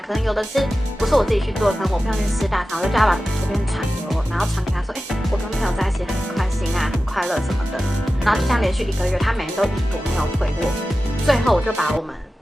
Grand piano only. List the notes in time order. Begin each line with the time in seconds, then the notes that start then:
0.57 G3 B3 E4 A4
0.99 G3 B3 E4 A4
1.55 G3 B3 E4 B4
2.84 G3 C4 E4 A4
3.26 G3 C4 E4 A4
3.68 G3 C4 E4 A4
5.10 G3 B3 E4 A4
5.52 G3 B3 E4 A4
6.08 G3 B3 E4 B4
7.37 G3 C4 E4 B4
7.79 G3 C4 E4 B4
8.21 G3 C4 E4 B4
8.35 G3 C4 E4 C5
8.49 G3 C4 E4 A4
9.63 G3 B3 E4 A4
10.05 G3 B3 E4 A4
10.61 G3 B3 E4 B4
11.89 G3 C4 E4 A4